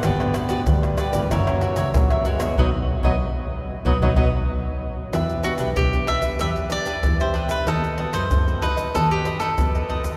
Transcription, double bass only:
\new Staff \with { instrumentName = "Double bass" } { \clef bass \time 4/4 \key e \minor \tempo 4 = 94 g,,8 r8 d,8. g,,16 fis,,8. cis,16 ais,,4 | b,,16 r8 b,,16 r4 b,,16 b,,16 b,,16 r4 r16 | e,8 r16 b,,16 b,,4 e,4 e,4 | dis,8 r16 fis,16 fis,4 dis,4 f,4 | }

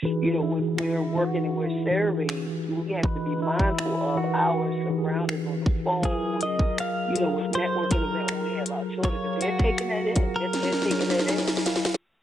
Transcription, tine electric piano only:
\new Staff \with { instrumentName = "Tine electric piano" } { \time 4/4 \key e \major \tempo 4 = 80 << { r1 | r1 | r1 | r2. gis''8 eis''8 | } \\ { <e dis' fis' gis'>8. <e dis' fis' gis'>8. <e dis' fis' b'>8. r16 <e dis' fis' g' gis'>4~ <e dis' fis' g' gis'>16 r16 | <e fis' b' dis''>4~ <e fis' b' dis''>16 r16 <e dis' fis' ais' b'>8. r16 <e dis' fis' g' gis'>4~ <e dis' fis' g' gis'>16 r16 | <fis eis' gis' ais'>8. <fis eis' gis' ais'>8. <fis eis' gis' a' ais'>8. r16 <fis eis' gis' a' ais'>4~ <fis eis' gis' a' ais'>16 r16 | <fis gis' ais' eis''>4~ <fis gis' ais' eis''>16 r16 <fis eis' gis' ais'>8. r16 <fis eis' gis' cis''>4~ <fis eis' gis' cis''>16 r16 | } >> }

